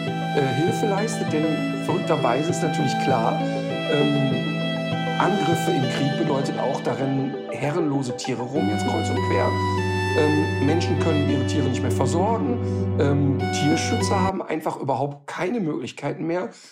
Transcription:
Already playing: E3 A3 C#4
0.07 E3 G4 G5
0.22 C#5
0.37 G4
0.52 G4
0.67 E3 G4
0.83 C#4
0.97 A3 B4 D5
1.13 G5
1.28 E3 B4 E5
1.43 B4
1.58 C#4
1.73 G4
1.88 E3 G4 E5
2.04 C#5
2.19 E4 G4
2.34 G4
2.49 E3 G4 G5
2.64 C#4
2.79 A3 B4
2.95 G5
3.10 E3 B4
3.25 B4
3.40 C#4 C#5
3.55 G4
3.70 E3 G4 E5
3.85 D5
4.00 A3 G4
4.16 G4
4.31 E3 G4 E5
4.46 D4
4.61 C4 B4
4.76 G5
4.91 E3 B4 G5
5.07 B4
5.21 D4 G4
5.37 G4
5.52 E3 G4
5.67 D5
5.82 A3 G4 D5
5.97 G4
6.12 G4
6.27 D4
6.43 B4
6.58 G5
6.73 B4
6.88 B4
7.03 D4
7.18 G4
7.34 G4
7.49 D5
7.64 G5
7.79 G4
7.94 D4
8.09 B4
8.24 G5
8.40 G5
8.55 G2 F#3 F#5
8.86 B3
9.16 F#3 B5
9.46 D4
9.77 F#3 A5
10.07 G4
10.37 F#3
10.68 B3 G5
10.98 F#3 E5
11.28 D4 D5
11.59 F#3
11.89 F#4
12.19 F#3
12.49 B3
12.79 F#3
13.09 D4
13.40 F#3 F#5
13.70 B3
14.00 F#3 B5

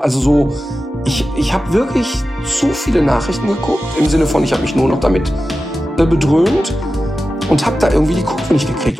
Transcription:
0.22 A#1 C4 D4 F4 A#4 C5 F5 A#5 D6, kick
0.46 A#1
0.70 A#1
0.94 A#1
1.06 A#1, mid tom
1.18 A#1, kick
1.42 A#2, kick
1.66 A#1
1.90 A#1
2.14 A#1, kick
2.38 A#1
2.62 A#1
2.86 A#1, kick
2.98 A#1, mid tom
3.10 A#1, kick, reverse cymbal
3.34 A#2
3.58 A#1
3.82 A#1
4.06 D2 D3 F3 A3 D4 E4 F4 A4 E5, kick, closed hi-hat, crash, impact
4.30 D3 E4, closed hi-hat
4.42 F4
4.54 D2 E5, snare, closed hi-hat
4.66 D5
4.78 D2 E4, closed hi-hat
4.90 D5, mid tom
5.02 F3, kick, closed hi-hat
5.14 D2
5.26 D2 E4, kick, closed hi-hat
5.38 F4
5.50 D2 E5, snare, closed hi-hat
5.74 D2 E4, closed hi-hat
5.86 E4
5.98 G1 G3 A#3 D4 G4 A#4, kick, closed hi-hat
6.22 G2 D4, closed hi-hat
6.34 G4
6.46 G1 D5, snare, closed hi-hat
6.58 A#4
6.70 G1 D4, kick, closed hi-hat
6.82 A#4, mid tom
6.94 G3, kick, closed hi-hat
7.06 G1
7.18 G1 D4, closed hi-hat
7.30 G4
7.42 G1 D5, snare, closed hi-hat
7.66 A1 C3 E3 A3 C4 E4 A4 C5, closed hi-hat
7.78 E4
7.90 A3, kick, closed hi-hat
8.14 A2 E4, closed hi-hat
8.26 A4
8.38 A1 E5, snare, closed hi-hat
8.50 C5
8.62 A1 E4, closed hi-hat
8.74 C5, mid tom
8.86 A3, kick, closed hi-hat

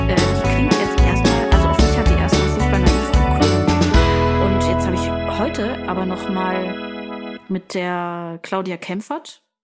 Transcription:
Already playing: F#3 A3 C#4
0.17 F#1 C#4 F#4 A4 C#5, snare, closed hi-hat, tambourine
0.44 G#1 B3, closed hi-hat
0.71 C#4 F#4 G#4, snare, closed hi-hat, tambourine
0.84 muted fingered electric bass stroke, closed hi-hat
0.98 A1 B3, kick, closed hi-hat
1.24 C#4 F#4 G#4 A4 C#5, snare, closed hi-hat, tambourine
1.52 D#2 E4, kick, snare, closed hi-hat
1.78 D2 D4 F#4 A4, kick, snare, closed hi-hat, tambourine
2.06 E2 C#4, kick, closed hi-hat
2.32 D2 D4 F#4 A4 D5, snare, closed hi-hat, tambourine
2.59 C#2 B3, closed hi-hat
2.74 closed hi-hat
2.86 C#4 D4 F#4 A4, kick, snare, closed hi-hat, tambourine
2.99 closed hi-hat
3.13 D2 B3, kick, closed hi-hat
3.27 D2
3.40 F#2 D4 F#4 A4 D5, snare, tambourine
3.67 F2 D4, snare
3.81 snare
3.91 E1 G#3 B3 E4, kick, crash
3.95 G#3 B3 E4 G#4 B4, tambourine

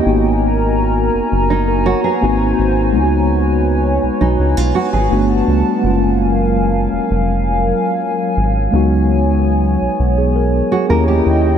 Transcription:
0.03 G#1 A#3 B3 D#4 F#4 A#4 G#5 A#5
0.08 F#4
1.15 F#1
1.32 F#1
1.50 D#4
1.68 A#4
1.86 F#4 C#5
2.04 G#4 B4
2.21 G#1 A#3 C4 D#4 F#4 C5
2.59 G#1
2.92 C#2 G#3 B3 D#4 B4 C#5
2.97 F4
3.04 F#4
4.03 B1
4.21 B1 D#4
4.39 C#2
4.57 B1 F4
4.75 F#4
4.93 G#1 G#4
5.10 G1 G3 A3 B3 D4 F#4 F#5 A5
5.48 C#2
5.82 F#1 F#3 G#3 A#3 C#4 A#4 F5 G#5
5.86 F4
6.93 F1
7.11 F1
8.37 G#1
8.71 C#2 G#3 B3 D#4 C#5
8.76 F#4
9.82 B1
10.00 B1
10.18 G#4
10.36 A#4
10.72 F#4 G#4
10.89 D#2 A#3 C#4 E4 G4 A#4 D#5 G5
11.08 G4
11.26 D#2

